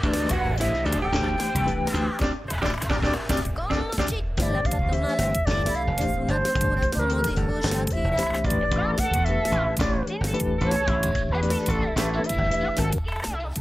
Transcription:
<<
  \new Staff \with { instrumentName = "Flute" } { \time 4/4 \key a \phrygian \tempo 4 = 111 d''8 fis''8 e''8 d''16 g''2~ g''16 | d''16 r8 d''16 r16 d''16 d''16 r16 d''16 r8 d''16 r16 d''16 r8 | d''8 f''8 e''4 d''8 f''4 c''8~ | c''8. bes'8. a'4 e''4 d''8~ |
d''8 fis''8 e''4 d''8 r4 cis''8~ | cis''8. b'8. a'8 a'8 e''4 r8 | }
  \new Staff \with { instrumentName = "Hollow-body jazz guitar" } { \time 4/4 \key a \phrygian d'8 fis'8 e'8 d'16 g'2~ g'16 | <c' d' g'>16 r8 <c' d' g'>16 r16 <c' d' g'>16 <c' d' g'>16 r16 <c' d' g'>16 r8 <c' d' g'>16 r16 <c' d' g'>16 r8 | r1 | r1 |
r1 | r2 a8 e'4 r8 | }
  \new Staff \with { instrumentName = "Reed electric piano" } { \time 4/4 \key a \phrygian <e a d' g' b'>4 <e a d' g' c''>4 <e a d' g' c''>4 <e a d' g' b'>4 | <c' d' g'>16 r8 <c' d' g'>16 r16 <c' d' g'>16 <c' d' g'>16 r16 <c' d' g'>16 r8 <c' d' g'>16 r16 <c' d' g'>16 r8 | <e a d' g' c''>4 <e a d' g' c''>4 <e a d' g' a'>4 <e a d' g' c''>4 | <e a d' g' c''>4 <e a d' g' a'>4 <e a d' g' c''>4 <e a d' g' c''>8 <e a d' g' b'>8~ |
<e a d' g' b'>4 <e a d' g' b'>4 <e a d' g' cis''>4 <e a d' g' b'>4 | <e a d' g' e''>4 <e a d' g' d''>4 <e a d' g' b'>4 <e a d' g' b'>8 <ees aes des' ges' bes'>8 | }
  \new Staff \with { instrumentName = "Slap bass" } { \clef bass \time 4/4 \key a \phrygian d,8 r16 a,,8 r16 d,16 r16 d,8 r16 c,16 r8 d,16 r16 | d,16 r8 d,16 r16 d,16 d,16 r16 d,16 r8 d,16 r16 d,16 r8 | g,,8 r16 d,8 r16 g,,16 r16 g,,8 r16 f,,16 r8 g,,16 r16 | g,,8 r16 d,8 r16 g,,16 r16 g,,8 r16 f,,16 r8 a,,16 r16 |
a,,8 r16 e,8 r16 a,,16 r16 a,,8 r16 g,,16 r8 a,,16 r16 | a,,8 r16 e,8 r16 a,,16 r16 a,,8 r16 g,,16 r8 aes,,16 r16 | }
  \new DrumStaff \with { instrumentName = "Drums" } \drummode { \time 4/4 <hh bd>8 <hh bd>8 hh16 sn16 hh8 <hh sn>8 hh8 hh8 hh8 | <bd sn>8. <bd sn>16 r16 <bd sn>16 <bd sn>8 <bd sn>8. <bd sn>16 r16 <bd sn>8. | <hh bd>8 <hh bd>8 hh16 sn16 hh8 <hh sn>8 hh8 hh8 hh8 | <hh bd>8 <hh bd>8 hh16 sn16 hh8 <hh sn>8 hh8 hh8 <hh bd>8 |
<hh bd>8 <hh bd>8 hh8 hh8 <hh sn>8 hh8 hh8 hh8 | <hh bd>8 <hh bd>8 hh16 sn16 hh8 <hh sn>8 hh8 hh8 <hh bd>8 | }
>>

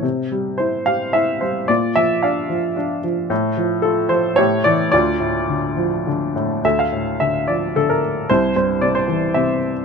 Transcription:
<<
  \new Staff \with { instrumentName = "Upright piano" } { \time 3/4 \key d \minor \tempo 4 = 110 << { r4 c''8 f''8 e''8 c''8 | d''8 e''8 f''4. r8 | r4 a'8 c''8 cis''8 d''8 | d''2~ d''8 r8 |
e''16 f''8. e''8 d''8 a'16 bes'8. | c''8 c''8 d''16 c''8. e''8. r16 | } \\ { r2. | f'4 d''4. r8 | r2 g'4 | f'2~ f'8 r8 |
a'4. r4. | e'4. r4. | } >> }
  \new Staff \with { instrumentName = "Upright piano" } { \clef bass \time 3/4 \key d \minor c8 g8 e'8 g'8 e'8 g8 | bes,8 f8 d'8 f8 d'8 f8 | a,8 f8 f'8 f8 a,8 e8 | d,8 a,8 d8 f8 d8 a,8 |
d,8 a,8 d8 f8 d4 | c,8 g,8 c8 e8 c4 | }
>>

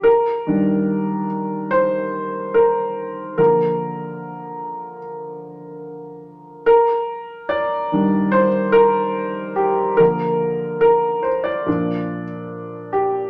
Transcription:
<<
  \new Staff \with { instrumentName = "Grand piano" } { \time 4/4 \key ees \major \tempo 4 = 72 bes'4. r8 c''4 bes'4 | bes'2 r2 | bes'4 d''4 c''8 bes'4 g'8 | bes'4 bes'8 c''16 d''4.~ d''16 g'8 | }
  \new Staff \with { instrumentName = "Grand piano" } { \clef bass \time 4/4 \key ees \major r8 <ees g d'>4. r2 | <d f bes>1 | r4. <ees g d'>8 r2 | <d f bes>4. r8 <bes, f d'>8 r4. | }
>>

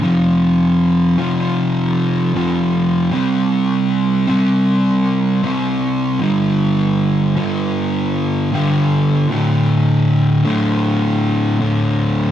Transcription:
\new Staff \with { instrumentName = "Distorted electric guitar" } { \clef bass \time 4/4 \key d \minor \tempo 4 = 78 <f, c f>4. <f, c f>4. <f, c f>4 | <c g c'>4. <c g c'>4. <c g c'>4 | <g, d g>4. <g, d g>4. <g, d g>4 | <d, a, d>4. <d, a, d>4. <d, a, d>4 | }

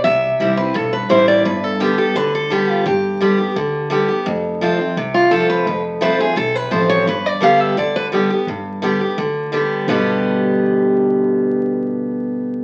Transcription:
<<
  \new Staff \with { instrumentName = "Steel-string acoustic guitar" } { \time 4/4 \key g \mixolydian \tempo 4 = 171 e''4. b'8 a'8 b'8 c''8 d''8 | b'8 a'8 g'8 a'8 b'8 a'8 g'8 f'8 | g'2. r4 | r2 r8 f'8 a'8 b'8~ |
b'8 r8 b'8 aes'8 a'8 b'8 c''8 cis''8 | b'8 d''8 f''8 e''8 d''8 b'8 r4 | r1 | b'1~ |
b'1 | }
  \new Staff \with { instrumentName = "Steel-string acoustic guitar" } { \time 4/4 \key g \mixolydian << { r4 <e g c' e'>8 <c' e'>8 r4 <e g c' e'>4 | r4 <d g b g'>8 <b g'>8 r4 <d g b g'>4 | r4 <d g b g'>8 <b g'>8 r4 <d g b g'>8 <b g'>8 | r4 <f a c' f'>8 <c' f'>8 r4 <f a c' f'>4 |
r4 <f a c' f'>8 <c' f'>8 r4 <f a c' f'>4 | r4 <d g b g'>4 r4 <d g b g'>8 <b g'>8 | r4 <d g b g'>8 <b g'>8 r4 <d g b g'>4 | <g, b, d g b g'>1~ |
<g, b, d g b g'>1 | } \\ { c2 g,2 | g,2 d2 | g,2 d2 | f,2 c2 |
f,2 c2 | g,2 d2 | g,2 d2 | r1 |
r1 | } >> }
  \new Staff \with { instrumentName = "Upright bass" } { \clef bass \time 4/4 \key g \mixolydian c,4 c,4 b,,4 a,,4 | g,,2 d,2 | g,,2 d,2 | f,,2 c,2 |
f,,2 b,,4 a,,4 | g,,2 d,2 | g,,2 d,2 | g,,1~ |
g,,1 | }
>>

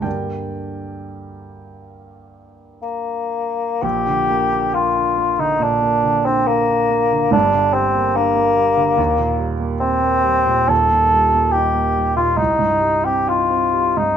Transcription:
<<
  \new Staff \with { instrumentName = "Bassoon" } { \time 4/4 \key g \minor \tempo 4 = 69 r2. bes4 | \key bes \major g'4 f'8. ees'16 d'8. c'16 bes4 | d'8 c'8 bes4.~ bes16 r16 c'4 | \key c \dorian a'4 g'8. f'16 ees'8. g'16 f'8. ees'16 | }
  \new Staff \with { instrumentName = "Grand piano" } { \time 4/4 \key g \minor <bes' d'' g''>2. r4 | \key bes \major r1 | r1 | \key c \dorian r1 | }
  \new Staff \with { instrumentName = "Grand piano" } { \clef bass \time 4/4 \key g \minor <g, d bes g'>1 | \key bes \major <bes,, bes,>16 d16 bes16 d'16 bes16 d'16 bes16 d16 bes,16 bes16 d16 d'16 bes16 d'16 bes16 d16 | <g,, g,>16 d16 g16 bes16 d'16 bes16 g16 d16 ees,16 bes,16 g16 bes16 c'16 bes16 g16 bes,16 | \key c \dorian <ees,, ees,>16 bes,16 g16 bes16 ees'16 bes16 g16 bes,16 c,16 g,16 g16 c'16 ees'16 c'16 g16 g,16 | }
>>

